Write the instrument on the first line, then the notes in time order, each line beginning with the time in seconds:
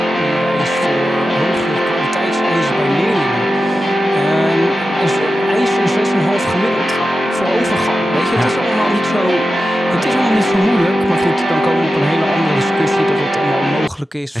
overdriven electric guitar
Already playing: F3 A3 C4 F4
0.14 A3 C4 F4
0.60 A3 C4 F4
0.82 F3 A3 C4 F4
1.27 F3 A3 C4 F4
1.52 A3 C4 F4
1.74 F3 A3 C4 F4
1.97 A3 C4 F4
2.44 A3 C4 F4
2.65 G2 D3 F3 G3 B3 G4
2.89 F3 G3 B3 G4
3.12 G2 D3 F3 G3 B3 G4
3.35 F3 G3 B3 G4
3.82 F3 G3 B3 G4
4.03 F3 G3 B3 G4
4.48 G2 D3 F3 G3 B3 G4
4.70 F3 G3 B3 G4
4.93 G2 D3 F3 G3 B3 G4
5.15 F3 G3 B3 G4
5.62 F3 G3 B3 G4
5.86 F3 G3 B3 G4
6.32 F2 C3 F3 A3 C4 F4
6.54 F3 A3 C4 F4
6.77 F2 C3 F3 A3 C4 F4
7.00 F3 A3 C4 F4
7.45 F3 A3 C4 F4
7.68 F3 A3 C4 F4
8.14 F2 C3 F3 A3 C4 F4
8.38 F3 A3 C4 F4
8.60 F2 C3 F3 A3 C4 F4
8.84 F3 A3 C4 F4
9.29 F3 A3 C4 F4
9.50 F3 A3 C4 F4
9.97 G2 D3 F3 G3 B3 G4
10.20 F3 G3 B3 G4
10.42 G2 D3 F3 G3 B3 G4
10.65 F3 G3 B3 G4
11.11 F3 G3 B3 G4
11.35 F3 G3 B3 G4
11.81 G2 D3 F3 G3 B3 G4
12.03 F3 G3 B3 G4
12.24 G2 D3 F3 G3 B3 G4
12.47 F3 G3 B3 G4
12.93 F3 G3 B3 G4
13.17 F3 G3 B3 G4
13.62 F2 C3 F3 A3 C4 F4
13.83 F4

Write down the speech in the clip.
onderwijs voor hogere kwaliteitseisen bij leerlingen. Ehm een, een eis een 6,5 gemiddeld voor overgang. Weet je, het Ja. is allemaal niet zo. Het is allemaal niet zo moeilijk. Maar goed, dan komen we op een hele andere discussie dat dat allemaal onmogelijk is